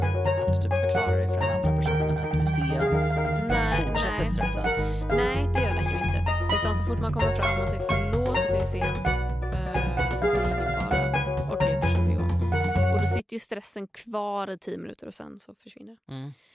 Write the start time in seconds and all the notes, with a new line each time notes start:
Already playing: F#2
0.02 B4 G#5, low conga
0.14 F#4 A#4 C#5
0.24 C#5 A#5, low conga
0.37 F#4 A#4 C#5
0.47 F#2, high conga, low conga
0.61 high conga
0.71 C#5 G#5
0.83 F#4 A#4 C#5
0.95 A#4 F#5, high conga
1.06 F#2 F#4 A#4 C#5
1.28 F#4 A#4 C#5
1.41 C#5 A#5, low conga
1.53 high conga
1.63 D#2 D#4 G4 A#4
1.86 A#4 G5, low conga
1.95 G5
1.99 D#4 G4 A#4 G5
2.09 G5, low conga
2.16 G5
2.22 D#4 G4 A#4 G5
2.31 D#2 G5, high conga, low conga
2.40 G5
2.46 G5, high conga
2.54 G5
2.62 G5
2.69 D#4 G4 A#4
2.79 G#4 F5, high conga
2.87 D#2 F5
2.92 D#4 G4 A#4 F5
3.02 F5
3.10 F5
3.15 D#4 G4 A#4 F5
3.25 F5, low conga
3.33 F5
3.39 high conga
3.49 G#1 D#4 G#4 B4 F#5
3.72 B4 G#5, low conga
3.85 D#4 G#4 B4
3.95 D#5 A#5, low conga
4.07 D#4 G#4 B4
4.18 G#1, high conga, low conga
4.31 high conga
4.41 B4 G#5
4.54 D#4 G#4 B4
4.64 A#4 F#5, high conga
4.77 G#1 D#4 G#4 B4
5.01 D#4 G#4 B4
5.10 G#4 F5, low conga
5.23 high conga
5.34 F1 F4 G#4 B4
5.55 B4 G#5, low conga
5.64 G#5
5.70 F4 G#4 B4 G#5
5.78 G#5, low conga
5.86 G#5
5.92 F4 G#4 B4 G#5
6.01 F1 G#5, high conga, low conga
6.09 G#5
6.17 high conga
6.26 D#5 A#5
6.40 F4 G#4 B4
6.49 D#5 B5, high conga
6.62 F1 F4 G#4 B4
6.74 high conga
6.86 F4 G#4 B4, high conga
6.97 low conga
7.09 low conga
7.19 F#1 F#4 A#4 C#5 A#5, cajon bass
7.42 F5 C#6, cajon slap, low conga
7.55 F#4 A#4 C#5, cajon slap
7.67 cajon bass, low conga
7.79 F#4 A#4 C#5
7.89 F#1 F5 C#6, cajon slap, high conga, low conga
8.02 cajon slap, high conga
8.13 cajon bass
8.26 F#4 A#4 C#5, cajon slap
8.34 C#5 A#5, cajon slap, high conga
8.48 F#1 F#4 A#4 C#5, cajon slap
8.60 cajon bass, cajon slap
8.72 F#4 A#4 C#5
8.82 B4 G#5, cajon slap, low conga
8.95 cajon slap, high conga
9.05 B1 F#4 B4 D5 F#5, cajon bass
9.29 cajon slap, low conga
9.41 F#4 B4 D5, cajon slap
9.52 cajon bass, low conga
9.65 F#4 B4 D5
9.74 B1 B4 G#5, cajon slap, high conga, low conga
9.87 cajon slap, high conga
9.97 B4 F#5, cajon bass
10.11 F#4 B4 D5, cajon slap
10.22 G#4 F5, high conga
10.29 F5
10.33 B1 F#4 B4 D5, cajon slap
10.37 F5
10.43 F5, cajon bass, cajon slap
10.51 F5
10.57 F#4 B4 D5 F5
10.66 F5, cajon slap, low conga
10.74 F5
10.80 cajon slap, high conga
10.91 C#2 F#4 G#4 B4 C#5 F#5, cajon bass
11.14 B4 G#5, cajon slap, low conga
11.26 F#4 G#4 C#5, cajon slap
11.37 cajon bass, low conga
11.49 F#4 G#4 C#5
11.60 C#2 C#5 A#5, cajon slap, high conga, low conga
11.73 high conga
11.82 F2 F4 G#4 B4 G#5, cajon bass
11.95 F4 G#4 B4, cajon slap
12.06 cajon slap, high conga
12.18 F2 F4 G#4 B4, cajon slap
12.29 cajon bass, cajon slap
12.41 F4 G#4 B4
12.52 A#4 F#5, cajon slap, low conga
12.61 F#5, cajon slap
12.65 F#5, high conga
12.75 F#2 F#4 A#4 C#5 F#5, cajon bass
12.83 F#5
12.90 F#5
12.97 F#5, cajon slap, low conga
13.04 F#5
13.10 F#4 A#4 C#5 F#5, cajon slap